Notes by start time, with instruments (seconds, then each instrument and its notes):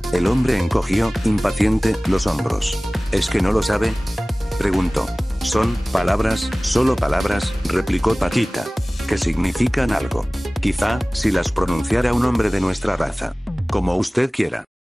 0.04 analog synth bass F1, synth pluck F4, open hi-hat, tambourine
0.09 closed hi-hat
0.15 analog synth bass F1, synth pluck F4, cross-stick, closed hi-hat, tambourine
0.26 synth pluck F5, kick, snare, closed hi-hat, tambourine
0.37 analog synth bass F1, closed hi-hat, tambourine
0.48 analog synth bass F1, open hi-hat, tambourine
0.60 analog synth bass F2, synth pluck C5, cross-stick, closed hi-hat, tambourine
0.71 kick, closed hi-hat, tambourine
0.82 analog synth bass F1, synth pluck F4, closed hi-hat, tambourine
0.93 analog synth bass C2, synth pluck F4, kick, open hi-hat, tambourine
1.04 analog synth bass F1, synth pluck F4, closed hi-hat, tambourine
1.16 synth pluck F5, kick, snare, closed hi-hat, tambourine
1.27 analog synth bass F1, closed hi-hat, tambourine
1.38 analog synth bass F1, synth pluck F4, cross-stick, open hi-hat, tambourine
1.49 analog synth bass F1, synth pluck C5, closed hi-hat, tambourine
1.60 synth pluck A#4, kick, closed hi-hat, ride, tambourine
1.72 analog synth bass A#1, closed hi-hat
1.83 analog synth bass A#1, synth pluck A#4, open hi-hat, tambourine
1.88 closed hi-hat
1.94 analog synth bass A#1, synth pluck A#4, cross-stick, closed hi-hat, tambourine
2.05 synth pluck A#5, kick, snare, closed hi-hat, ride, tambourine
2.16 analog synth bass A#1, closed hi-hat, tambourine
2.28 analog synth bass A#1, open hi-hat, tambourine
2.39 analog synth bass A#2, synth pluck F5, cross-stick, closed hi-hat, tambourine
2.50 kick, closed hi-hat, ride, tambourine
2.61 analog synth bass A#1, synth pluck A#4, closed hi-hat, tambourine
2.72 analog synth bass G#1, synth pluck A#4, open hi-hat, tambourine
2.84 analog synth bass A#1, synth pluck A#4, closed hi-hat, tambourine
2.95 synth pluck A#5, kick, snare, closed hi-hat, ride, tambourine
3.06 analog synth bass A#1, closed hi-hat, tambourine
3.17 analog synth bass A#1, synth pluck A#4, open hi-hat, tambourine
3.28 analog synth bass A#1, synth pluck F5, closed hi-hat, tambourine
3.39 synth pluck A#4, kick, closed hi-hat, ride, tambourine
3.51 analog synth bass A#1, closed hi-hat
3.62 analog synth bass A#1, synth pluck A#4, open hi-hat, tambourine
3.67 closed hi-hat
3.73 analog synth bass A#1, synth pluck A#4, cross-stick, closed hi-hat, tambourine
3.84 synth pluck A#5, kick, snare, closed hi-hat, ride, tambourine
3.96 analog synth bass A#1, closed hi-hat, tambourine
4.07 analog synth bass A#1, open hi-hat, tambourine
4.18 analog synth bass A#2, synth pluck F5, cross-stick, closed hi-hat, tambourine
4.29 kick, closed hi-hat, ride, tambourine
4.40 analog synth bass A#1, synth pluck A#4, closed hi-hat, tambourine
4.51 analog synth bass G#1, synth pluck A#4, kick, open hi-hat, tambourine
4.63 analog synth bass A#1, synth pluck A#4, closed hi-hat, tambourine
4.74 synth pluck A#5, kick, snare, closed hi-hat, ride, tambourine
4.85 analog synth bass A#1, closed hi-hat, tambourine
4.96 analog synth bass A#1, synth pluck A#4, open hi-hat, tambourine
5.07 analog synth bass A#1, synth pluck F5, closed hi-hat, tambourine
5.19 synth pluck C4, kick, closed hi-hat, ride, tambourine
5.30 analog synth bass C2, closed hi-hat
5.41 analog synth bass C2, synth pluck C4, open hi-hat, tambourine
5.47 closed hi-hat
5.52 analog synth bass C2, synth pluck C4, cross-stick, closed hi-hat, tambourine
5.63 synth pluck C5, kick, snare, closed hi-hat, ride, tambourine
5.75 analog synth bass C2, closed hi-hat, tambourine
5.86 analog synth bass C2, open hi-hat, tambourine
5.97 analog synth bass G1, synth pluck G4, cross-stick, tambourine
6.08 kick, closed hi-hat, ride, tambourine
6.19 analog synth bass C2, synth pluck C4, closed hi-hat, tambourine
6.31 analog synth bass A#1, synth pluck C4, open hi-hat, tambourine
6.42 analog synth bass C2, synth pluck C4, closed hi-hat, tambourine
6.53 synth pluck C5, kick, snare, closed hi-hat, ride, tambourine
6.64 analog synth bass C2, closed hi-hat, tambourine
6.75 analog synth bass C2, synth pluck C4, open hi-hat, tambourine
6.87 analog synth bass C2, synth pluck G4, closed hi-hat, tambourine
6.98 synth pluck C4, kick, closed hi-hat, ride, tambourine
7.09 analog synth bass C2, closed hi-hat, tambourine
7.20 analog synth bass C2, synth pluck C4, open hi-hat, tambourine
7.26 closed hi-hat
7.31 analog synth bass C2, synth pluck C4, cross-stick, closed hi-hat, tambourine
7.43 synth pluck C5, kick, snare, closed hi-hat, ride, tambourine
7.54 analog synth bass C2, closed hi-hat, tambourine
7.65 analog synth bass C2, open hi-hat, tambourine
7.76 analog synth bass G1, synth pluck G4, cross-stick, closed hi-hat, tambourine
7.87 kick, closed hi-hat, ride, tambourine
7.98 analog synth bass C2, synth pluck C4, closed hi-hat, tambourine
8.10 analog synth bass A#1, synth pluck C4, kick, open hi-hat, tambourine
8.21 analog synth bass C2, synth pluck C4, snare, closed hi-hat, tambourine
8.32 synth pluck C5, snare, closed hi-hat, ride, tambourine
8.43 closed hi-hat, tambourine
8.54 synth pluck C4, open hi-hat, tambourine
8.66 synth pluck G4, closed hi-hat, tambourine
8.77 synth pluck C#4, kick, closed hi-hat, crash
8.88 analog synth bass C#2, closed hi-hat
8.99 analog synth bass C#2, synth pluck C#4, open hi-hat
9.05 closed hi-hat
9.10 analog synth bass C#2, synth pluck C#4, cross-stick, closed hi-hat
9.22 synth pluck C#5, kick, closed hi-hat
9.33 analog synth bass C#2, closed hi-hat
9.44 analog synth bass C#2, open hi-hat
9.55 analog synth bass G#1, synth pluck G#4, cross-stick, closed hi-hat
9.66 kick, closed hi-hat
9.78 analog synth bass C#2, synth pluck C#4, closed hi-hat
9.89 analog synth bass G#1, synth pluck C#4, open hi-hat
10.00 analog synth bass C#2, synth pluck C#4, closed hi-hat
10.11 synth pluck C#5, kick, closed hi-hat
10.22 analog synth bass C#2, closed hi-hat
10.34 analog synth bass C#2, synth pluck C#4, open hi-hat
10.45 analog synth bass C#2, synth pluck G#4, closed hi-hat
10.56 synth pluck C#4, kick, closed hi-hat
10.67 analog synth bass C#2, closed hi-hat
10.78 analog synth bass C#2, synth pluck C#4, open hi-hat
10.84 closed hi-hat
10.90 analog synth bass C#2, synth pluck C#4, cross-stick, closed hi-hat
11.01 synth pluck C#5, kick, closed hi-hat
11.12 analog synth bass C#2, closed hi-hat
11.23 analog synth bass C#2, open hi-hat
11.34 analog synth bass G#1, synth pluck G#4, cross-stick, closed hi-hat
11.46 kick, closed hi-hat
11.57 analog synth bass C#2, synth pluck C#4, closed hi-hat
11.68 analog synth bass G#1, synth pluck C#4, open hi-hat
11.79 analog synth bass C#2, synth pluck C#4, closed hi-hat
11.90 synth pluck C#5, kick, closed hi-hat
12.01 analog synth bass C#2, closed hi-hat
12.13 analog synth bass C#2, synth pluck C#4, open hi-hat
12.24 analog synth bass C#2, synth pluck G#4, closed hi-hat
12.35 analog synth bass F1, synth pluck F4, kick, crash
13.47 mid tom
13.58 floor tom
13.69 kick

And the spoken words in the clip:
El hombre encogió, impaciente, los hombros. ¿Es que no lo sabe? Preguntó. Son, palabras, solo palabras, replicó Paquita. Que significan algo. Quizá, si las pronunciara un hombre de nuestra raza. Como usted quiera.